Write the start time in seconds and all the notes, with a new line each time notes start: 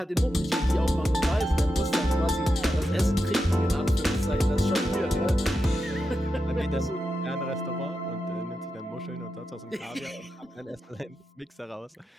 0.16 F3 C4 D4 E4 A4 C5 E6, kick, closed hi-hat, tambourine
0.35 D2, closed hi-hat, tambourine
0.44 tambourine
0.52 A5, snare, closed hi-hat, tambourine
0.62 C2
0.69 F3 C4 D4 E4 A4, closed hi-hat
0.88 D2, closed hi-hat, tambourine
1.05 kick, closed hi-hat, tambourine
1.15 A5, tambourine
1.23 D2, snare, closed hi-hat, tambourine
1.32 kick
1.40 G5, closed hi-hat
1.50 D2
1.57 F3 C4 D4 E4 A4, kick, closed hi-hat, tambourine
1.76 D2, closed hi-hat, tambourine
1.85 tambourine
1.94 A5, snare, closed hi-hat, tambourine
2.03 C2
2.10 F3 C4 D4 E4 A4, closed hi-hat
2.29 D2 A5, closed hi-hat, tambourine
2.46 kick, closed hi-hat, tambourine
2.56 tambourine
2.64 D2, snare, closed hi-hat, tambourine
2.74 kick
2.82 snare, closed hi-hat
2.91 G2
2.98 G3 B3 E4 F4 A4 B4 A5, kick, closed hi-hat, tambourine
3.17 G2, closed hi-hat, tambourine
3.27 tambourine
3.35 snare, closed hi-hat, tambourine
3.44 F2
3.51 G3 B3 E4 F4 A4, closed hi-hat
3.70 G2, closed hi-hat, tambourine
3.88 kick, closed hi-hat, tambourine
3.97 tambourine
4.05 G2, snare, closed hi-hat, tambourine
4.15 kick
4.23 closed hi-hat
4.32 G2
4.39 G3 B3 E4 F4 A4, kick, closed hi-hat, tambourine
4.58 G2, closed hi-hat, tambourine
4.68 tambourine
4.76 snare, closed hi-hat, tambourine
4.85 F2
4.92 G3 B3 E4 F4 A4, closed hi-hat
5.11 G2, closed hi-hat, tambourine
5.29 kick, closed hi-hat, tambourine
5.38 tambourine
5.46 G2, snare, closed hi-hat, tambourine
5.56 kick
5.62 D2 F3 C4 D4 E4 A4 E5 C6, kick, crash